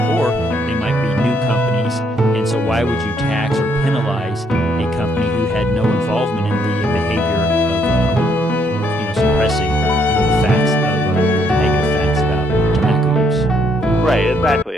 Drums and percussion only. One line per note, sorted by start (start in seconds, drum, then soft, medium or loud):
1.18 frame drum medium
2.18 frame drum medium
2.52 frame drum soft
3.51 frame drum medium
3.86 frame drum soft
4.51 frame drum medium
5.18 frame drum soft
5.52 frame drum soft
5.84 frame drum medium
6.51 frame drum soft
6.84 frame drum medium
7.50 frame drum soft
7.84 frame drum soft
8.17 frame drum medium
8.83 frame drum soft
9.17 frame drum medium
10.17 frame drum soft
10.49 frame drum medium
11.50 frame drum medium
11.84 frame drum soft
12.82 frame drum medium
13.83 frame drum medium